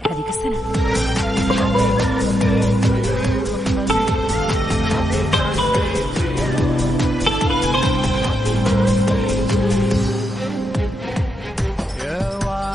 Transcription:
0.05 3.86 A2 medium
0.05 3.86 G3 medium
0.05 3.86 C4 medium
0.05 1.46 A4 medium
0.05 3.86 B4 medium
1.50 1.73 C5 medium
1.74 1.97 B4 medium
3.90 5.80 F2 medium
3.90 5.80 D3 medium
3.90 5.80 A3 medium
3.90 5.80 G4 medium
3.90 5.30 A4 medium
5.33 5.56 C5 medium
5.58 5.81 B4 medium
5.82 7.72 C3 medium
5.82 7.72 B3 medium
5.82 7.72 D4 medium
5.82 7.72 E4 medium
7.26 7.49 A4 medium
7.50 7.73 B4 medium
7.74 11.53 A2 medium
7.74 11.53 G3 medium
7.74 11.53 C4 medium
7.74 11.53 C5 medium
7.74 9.14 C5 medium

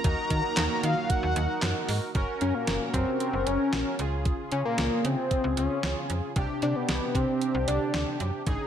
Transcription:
0.00 0.85 A#5 loud
0.04 0.16 D#2 loud
0.04 2.13 D#3 medium
0.04 2.13 F#3 medium
0.04 2.13 A#3 medium
0.04 2.11 D#4 medium
0.04 2.13 F#4 medium
0.04 2.11 F#4 medium
0.04 2.11 A#4 medium
0.04 kick loud
0.04 closed hi-hat medium
0.30 0.42 D#3 loud
0.30 kick medium
0.30 closed hi-hat medium
0.57 0.68 D#2 loud
0.57 snare loud
0.57 clap loud
0.57 closed hi-hat medium
0.83 0.95 D#3 medium
0.83 1.11 F5 medium
0.83 closed hi-hat medium
1.10 1.89 F#5 medium
1.10 kick medium
1.10 closed hi-hat medium
1.23 1.34 D#2 loud
1.36 1.47 D#2 loud
1.36 closed hi-hat medium
1.62 1.73 F#2 medium
1.62 snare loud
1.62 clap medium
1.62 closed hi-hat medium
1.89 2.00 G#2 loud
1.89 open hi-hat medium
2.15 2.26 F#1 loud
2.15 3.95 C#4 medium
2.15 3.95 F#4 medium
2.15 3.95 A#4 medium
2.15 kick loud
2.15 closed hi-hat medium
2.41 2.52 F#2 medium
2.41 2.56 C#4 loud
2.41 closed hi-hat medium
2.54 2.93 A#3 loud
2.67 2.79 F#1 loud
2.67 snare loud
2.67 closed hi-hat medium
2.94 3.05 F#2 loud
2.94 3.18 C4 loud
2.94 kick medium
2.94 closed hi-hat medium
3.20 3.48 C4 loud
3.20 closed hi-hat medium
3.33 3.44 F#1 medium
3.46 3.58 F#1 loud
3.46 3.99 C#4 loud
3.46 closed hi-hat medium
3.73 3.84 A#1 medium
3.73 snare loud
3.73 closed hi-hat medium
3.99 4.33 C#2 loud
3.99 6.32 C#3 medium
3.99 6.32 F4 medium
3.99 6.32 G#4 medium
3.99 closed hi-hat medium
4.25 kick loud
4.25 closed hi-hat medium
4.52 4.63 C#3 medium
4.52 4.64 C#4 loud
4.52 closed hi-hat medium
4.65 5.06 A#3 loud
4.78 4.89 C#2 medium
4.78 snare loud
4.78 closed hi-hat medium
5.05 5.16 C#3 loud
5.05 5.57 C4 loud
5.05 closed hi-hat medium
5.31 kick medium
5.31 closed hi-hat medium
5.44 5.55 C#2 loud
5.57 5.68 C#2 medium
5.57 6.06 C#4 loud
5.57 closed hi-hat medium
5.83 5.95 C#2 medium
5.83 snare loud
5.83 closed hi-hat medium
6.10 6.21 F2 medium
6.10 closed hi-hat medium
6.36 6.47 C2 loud
6.36 8.43 C3 medium
6.36 8.43 D4 medium
6.36 8.43 G4 medium
6.36 kick loud
6.36 closed hi-hat medium
6.62 6.74 C3 loud
6.62 6.77 D4 loud
6.62 closed hi-hat medium
6.76 7.17 B3 loud
6.89 7.00 C2 loud
6.89 snare loud
6.89 closed hi-hat medium
7.15 7.26 C3 loud
7.15 7.67 C4 loud
7.15 kick medium
7.15 closed hi-hat medium
7.41 closed hi-hat medium
7.54 7.66 C2 loud
7.68 7.79 C2 loud
7.68 8.17 D4 loud
7.68 closed hi-hat medium
7.94 8.05 D2 loud
7.94 snare loud
7.94 closed hi-hat medium
8.20 8.31 F#2 loud
8.20 closed hi-hat medium
8.46 8.58 G#1 loud
8.46 8.66 C#3 medium
8.46 8.66 D#4 medium
8.46 8.66 G#4 medium
8.46 kick loud
8.46 closed hi-hat medium

